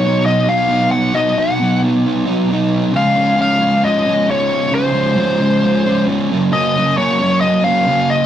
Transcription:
Already playing: distorted electric guitar B2, lead electric guitar C#5
0.03 distorted electric guitar F#3 B3 D#4
0.26 lead electric guitar D#5
0.47 distorted electric guitar F#3 B3 D#4, lead electric guitar F5
0.68 distorted electric guitar B2 F#3 B3 D#4
0.91 lead electric guitar F#5
1.12 distorted electric guitar B2 F#3 B3 D#4, lead electric guitar D#5
1.36 distorted electric guitar F#3 B3 D#4, lead electric guitar F#5
1.60 distorted electric guitar B2 F#3 B3 D#4
1.82 distorted electric guitar F#3 B3 D#4
2.25 distorted electric guitar F#3 B3 D#4
2.49 distorted electric guitar B2 F#3 B3 D#4
2.93 distorted electric guitar C#3 F3 G#3 C#4, lead electric guitar F5
3.15 distorted electric guitar F3 G#3 C#4
3.36 distorted electric guitar C#3 F3 G#3 C#4
3.41 lead electric guitar F5
3.60 distorted electric guitar F3 G#3 C#4
3.84 lead electric guitar D#5
4.05 distorted electric guitar F3 G#3 C#4
4.27 distorted electric guitar C#3 F3 G#3 C#4, lead electric guitar C#5
4.71 distorted electric guitar C#3 F3 G#3 C#4, lead electric guitar C5
4.92 distorted electric guitar F3 G#3 C#4
5.15 distorted electric guitar C#3 F3 G#3 C#4
5.39 distorted electric guitar F3 G#3 C#4
5.86 distorted electric guitar F3 G#3 C#4
6.06 distorted electric guitar C#3 F3 G#3
6.11 distorted electric guitar C#4
6.30 distorted electric guitar F#2 C#3 F#3 A#3 C#4
6.51 distorted electric guitar F#2 C#3 F#3 A#3 C#4, lead electric guitar D#5
6.76 distorted electric guitar F#3 A#3 C#4
6.97 distorted electric guitar F#2 C#3 F#3 A#3 C#4, lead electric guitar C#5
7.19 distorted electric guitar F#3 A#3 C#4
7.41 lead electric guitar D#5
7.62 distorted electric guitar F#3 A#3 C#4, lead electric guitar F5
7.86 distorted electric guitar C#3 F#3 A#3 C#4
8.10 lead electric guitar D#5

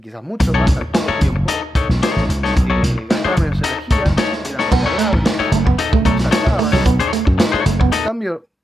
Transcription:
0.40 slap bass B1, muted clean electric guitar stroke, kick, closed hi-hat
0.54 clean electric guitar D#4 A4 C#5
0.67 slap bass B1, muted clean electric guitar stroke, kick, closed hi-hat
0.81 muted clean electric guitar stroke
0.94 muted clean electric guitar stroke, snare, closed hi-hat
1.08 clean electric guitar D#4 A4 C#5, muted slap bass stroke
1.21 slap bass F#1, muted clean electric guitar stroke, kick, closed hi-hat
1.36 muted clean electric guitar stroke
1.48 clean electric guitar D#4 A4 D#5, closed hi-hat
1.62 muted clean electric guitar stroke
1.75 clean electric guitar D#4 A4 C#5, muted slap bass stroke, kick, closed hi-hat
1.89 slap bass B1, muted clean electric guitar stroke, snare
2.03 clean electric guitar D#4 A4 C#5, snare, closed hi-hat
2.16 slap bass A1, snare
2.29 slap bass C#2, muted clean electric guitar stroke, closed hi-hat
2.43 slap bass C2, clean electric guitar D#4 A4 C#5, snare
2.56 slap bass B1, muted clean electric guitar stroke, kick, closed hi-hat
2.70 clean electric guitar D#4 A4 C#5
2.83 slap bass B1, muted clean electric guitar stroke, closed hi-hat
2.98 muted clean electric guitar stroke
3.10 muted clean electric guitar stroke, snare, closed hi-hat
3.24 clean electric guitar D#4 A4 C#5, muted slap bass stroke
3.37 slap bass F#1, muted clean electric guitar stroke, kick, closed hi-hat
3.52 muted clean electric guitar stroke
3.64 clean electric guitar D#4 A4 D#5, closed hi-hat
3.78 muted clean electric guitar stroke
3.91 clean electric guitar D#4 A4 C#5, muted slap bass stroke, kick, closed hi-hat
4.05 slap bass F#1, kick, snare
4.17 clean electric guitar D#4 A4 C#5, snare, closed hi-hat
4.33 snare
4.45 muted clean electric guitar stroke, closed hi-hat
4.59 clean electric guitar D#4 A4 C#5, snare
4.71 slap bass B1, clean electric guitar B3, muted clean electric guitar stroke, kick, crash
4.86 clean electric guitar D#4 A4 C#5, muted clean electric guitar stroke
4.98 clean electric guitar A3, muted clean electric guitar stroke, closed hi-hat
5.13 slap bass A1, muted clean electric guitar stroke, kick
5.26 muted clean electric guitar stroke, snare, closed hi-hat
5.39 clean electric guitar D#4 A4 C#5, muted slap bass stroke
5.52 slap bass F#1, clean electric guitar A3, closed hi-hat
5.66 clean electric guitar B3, muted clean electric guitar stroke, kick
5.79 clean electric guitar D#4 A4 D#5, muted clean electric guitar stroke, closed hi-hat
5.93 clean electric guitar A3, muted clean electric guitar stroke, kick
6.05 slap bass B1, clean electric guitar A3 D#4 A4 C#5, kick, closed hi-hat
6.19 snare, closed hi-hat
6.31 clean electric guitar D#4 A4 C#5, muted clean electric guitar stroke, snare, closed hi-hat
6.47 slap bass B2, kick, snare
6.58 clean electric guitar A3, muted clean electric guitar stroke, open hi-hat
6.72 slap bass C2, clean electric guitar F#3 D#4 A4 C#5, snare
6.85 slap bass B1, clean electric guitar B3, muted clean electric guitar stroke, kick, closed hi-hat
7.00 clean electric guitar D#4 A4 C#5, muted clean electric guitar stroke, closed hi-hat
7.13 clean electric guitar A3, closed hi-hat
7.25 slap bass F#2, muted clean electric guitar stroke, kick
7.38 muted clean electric guitar stroke, snare, closed hi-hat
7.52 clean electric guitar D#4 A4 C#5, muted slap bass stroke
7.66 slap bass F#1, clean electric guitar A3, closed hi-hat
7.80 clean electric guitar B3, muted clean electric guitar stroke, kick
7.92 clean electric guitar D#4 A4 D#5, muted clean electric guitar stroke, closed hi-hat

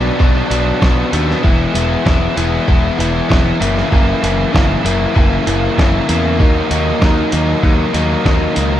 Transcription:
Already playing: overdriven electric guitar B2 F#3 B3 D4
0.19 picked electric bass B1, overdriven electric guitar B2 F#3 B3 D4, kick
0.50 picked electric bass B1, overdriven electric guitar B2 F#3 B3 D4, closed hi-hat
0.81 picked electric bass B1, overdriven electric guitar B2 F#3 B3 D4, kick, snare
1.13 picked electric bass D#2, overdriven electric guitar B2 F#3 B3 D4, closed hi-hat
1.30 snare
1.43 picked electric bass E1, overdriven electric guitar E3 G#3 B3 E4, kick
1.73 picked electric bass E1, overdriven electric guitar E3 G#3 B3 E4, closed hi-hat
2.05 picked electric bass E1, overdriven electric guitar E3 G#3 B3 E4, kick, snare
2.36 picked electric bass E1, overdriven electric guitar E3 G#3 B3 E4, closed hi-hat
2.68 picked electric bass E1, overdriven electric guitar E3 G#3 B3 E4, kick
2.99 picked electric bass E1, overdriven electric guitar E3 G#3 B3 E4, closed hi-hat
3.29 picked electric bass E1, overdriven electric guitar E3 G#3 B3 E4, kick, snare
3.60 picked electric bass F#1, overdriven electric guitar F#2 C#3 E3 A#3 E4, closed hi-hat
3.77 snare
3.91 picked electric bass F#1, overdriven electric guitar F#2 C#3 E3 A#3 E4, kick
4.21 picked electric bass F#1, overdriven electric guitar F#2 C#3 E3 A#3 E4, closed hi-hat
4.52 picked electric bass F#1, overdriven electric guitar F#2 C#3 E3 A#3 E4, kick, snare
4.84 picked electric bass F#1, overdriven electric guitar F#2 C#3 E3 A#3 E4, closed hi-hat
5.15 picked electric bass F#1, overdriven electric guitar F#2 C#3 E3 A#3 E4, kick
5.45 picked electric bass F#1, overdriven electric guitar F#2 C#3 E3 A#3 E4, closed hi-hat
5.77 picked electric bass F#1, overdriven electric guitar F#2 C#3 E3 A#3 E4, kick, snare
6.07 picked electric bass E2, overdriven electric guitar F#2 C#3 E3 A#3 E4, closed hi-hat
6.38 picked electric bass D#2, overdriven electric guitar D#3 F#3 A#3 D#4, kick
6.70 picked electric bass D#2, overdriven electric guitar D#3 F#3 A#3 D#4, closed hi-hat
7.01 picked electric bass D#2, overdriven electric guitar D#3 F#3 A#3 D#4, kick, snare
7.32 picked electric bass D#2, overdriven electric guitar D#3 F#3 A#3 D#4, closed hi-hat
7.63 picked electric bass D#2, overdriven electric guitar D#3 F#3 A#3 D#4, kick
7.93 picked electric bass D#2, overdriven electric guitar D#3 F#3 A#3 D#4, closed hi-hat
8.24 picked electric bass D#2, overdriven electric guitar D#3 F#3 A#3 D#4, kick, snare
8.55 picked electric bass C#2, overdriven electric guitar D#3 F#3 A#3 D#4, closed hi-hat

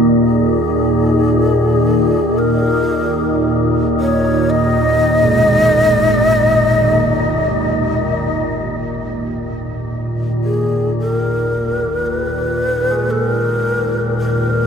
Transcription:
Already playing: synth drone D#2 A#2, ambient pad A#3 D#4 D#5 A#5, synth texture D#4 D#5
0.26 shakuhachi G#4
2.38 shakuhachi A#4
4.00 shakuhachi C#5
4.50 shakuhachi D#5
5.23 church bells G#2
8.79 synth drone D#2 A#2, synth texture D#4 D#5
10.44 shakuhachi G#4
11.00 shakuhachi A#4
12.06 shakuhachi B4
12.91 church bells G#4
13.11 shakuhachi A4
13.29 shakuhachi A#4
14.19 shakuhachi A#4

